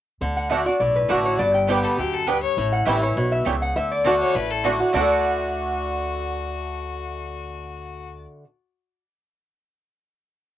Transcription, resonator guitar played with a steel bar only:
0.37 F#5
0.50 E5
0.66 D5
0.80 D5
0.96 B4
1.25 C#5
1.39 D5
1.54 G5
2.73 F#5
2.87 E5
3.03 C#5
3.17 C#5
3.32 E5
3.62 F#5
3.76 E5
3.91 D5
4.94 D5

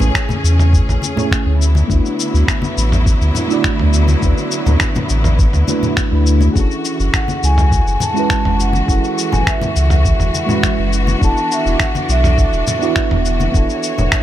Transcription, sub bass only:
0.01 A1
0.44 E2
0.89 A1
1.46 D2
1.90 D2
2.34 D2
2.77 A1
3.21 D2
3.80 D2
4.23 D2
4.66 D2
5.10 A1
5.54 D2
6.12 D2
6.56 F#1
7.00 F#1
7.43 C#2
7.87 F#1
8.45 F#1
8.88 F#1
9.33 F#1
9.76 C#2
10.20 F#1
10.79 F#1
11.22 E1
11.66 E1
12.09 B1
12.53 E1
13.11 E1
13.54 E1
13.98 E1

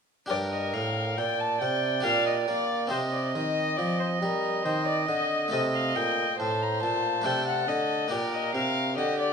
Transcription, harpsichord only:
0.26 D4 G4 A#4
0.31 G2
0.74 A2
1.18 A#2
1.62 C3
2.00 D4 G4 A#4
2.05 A#2
2.48 A#3
2.87 C4 D#4 G4
2.92 C3
3.35 D#3
3.79 F3
4.23 G3
4.66 D#3
5.09 D3
5.48 A3 D#4 A4
5.53 C3
5.96 A#2
6.40 A2
6.83 A#2
7.22 A3 D4 A4
7.26 C3
7.69 D3
8.08 A#3 D4 G4
8.12 A#2
8.55 C3
8.98 D3

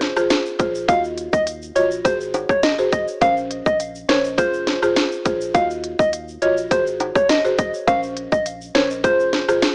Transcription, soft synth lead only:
Already playing: C5
0.88 F5
1.33 D#5
1.76 C#5
2.05 C5
2.49 C#5
2.63 D#5
2.92 D#5
3.22 F5
3.66 D#5
4.09 C#5
4.38 C5
5.55 F5
5.99 D#5
6.42 C#5
6.71 C5
7.16 C#5
7.29 D#5
7.59 D#5
7.88 F5
8.32 D#5
8.75 C#5
9.04 C5

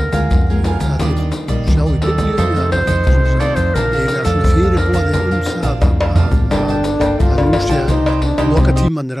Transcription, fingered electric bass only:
0.13 D2
0.32 F2
0.82 D2
1.01 D#2
1.50 A#1
1.70 D#2
2.38 F2
2.88 F2
3.07 C2
3.57 F2
3.76 A#1
4.26 F2
4.46 F2
5.63 A#1
5.82 F2
6.31 A1
6.50 G1
7.00 G1
7.19 G1
7.69 A#1
7.89 C2
8.38 C2
8.58 C3

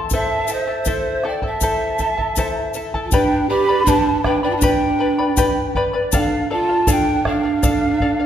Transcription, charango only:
Already playing: E4 A4 A5
0.13 E4 A4 C5 E5 A5
0.48 E4 A4 E5 A5
0.67 E4 A4 A5
0.87 E4 A4 C5 E5 A5
1.24 E4 A4 E5 A5
1.43 E4 A4 A5
1.62 E4 A4 C5 E5 A5
1.99 E4 A4 E5 A5
2.18 E4 A4 A5
2.38 E4 A4 C5 E5 A5
2.75 E4 A4 E5 A5
2.94 E4 A4 A5
3.13 G4 B4 D5 G5 B5
3.50 B4 D5 G5 B5
3.69 B4 D5 B5
3.87 G4 B4 D5 G5 B5
4.25 B4 D5 G5 B5
4.43 B4 D5 B5
4.62 G4 B4 D5 G5 B5
4.99 B4 D5 G5 B5
5.19 B4 D5 B5
5.37 G4 B4 D5 G5 B5
5.75 B4 D5 G5 B5
5.93 B4 D5 B5
6.13 A4 D5 F5
6.50 A4 D5 F5
6.69 D5 F5
6.87 A4 D5 F5
7.25 A4 D5 F5
7.43 D5 F5
7.63 A4 D5 F5
8.01 A4 D5 F5
8.19 D5 F5

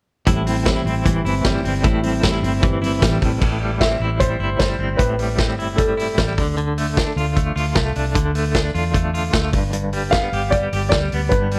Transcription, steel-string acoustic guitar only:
0.26 A2 E3 G3 C4 E4
0.47 G3 C4 E4
0.66 A2 E3 G3 C4 E4
0.86 G3 C4 E4
1.07 E3 G3 C4 E4
1.25 G3 C4 E4
1.45 A2 E3 G3 C4 E4
1.64 G3 C4 E4
1.84 A2 E3 G3 C4 E4
2.03 G3 C4 E4
2.23 A2 E3 G3 C4 E4
2.43 G3 C4 E4
2.62 E3 G3 C4 E4
2.81 G3 C4 E4
3.01 A2 E3 G3 C4 E4
3.20 G3 C4 E4

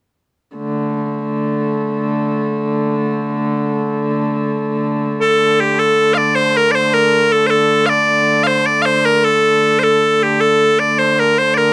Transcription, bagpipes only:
5.21 A4
5.60 G4
5.79 A4
6.14 D5 F5
6.35 C5
6.57 A#4
6.71 C5 D5
6.94 A#4
7.32 A4
7.47 A4 C5
7.86 D5 F5
8.43 C5 F5
8.66 D5
8.82 C5 F5
9.05 A#4
9.24 A4
9.79 C5
9.83 A4
10.23 G4
10.40 A4
10.79 D5
10.99 C5
11.20 A#4
11.38 C5
11.54 A#4 D5

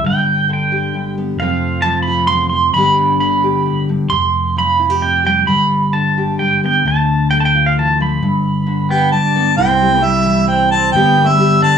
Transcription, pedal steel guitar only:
0.06 G5
0.53 G5
1.40 F5
1.82 A5
2.02 B5
2.27 C6
2.50 C6
2.74 B5
3.20 B5
4.10 C6
4.58 B5
5.02 G5
5.26 G5
5.47 B5
5.93 A5
6.39 G5
6.66 G5
6.88 A5
7.31 G5
7.40 A5
7.45 G5
7.66 F5
7.79 A5
8.02 B5
8.91 B3
9.13 D4
9.61 C4
10.03 G3
10.48 C4
10.73 C4
10.96 B3
11.29 G3
11.62 D4

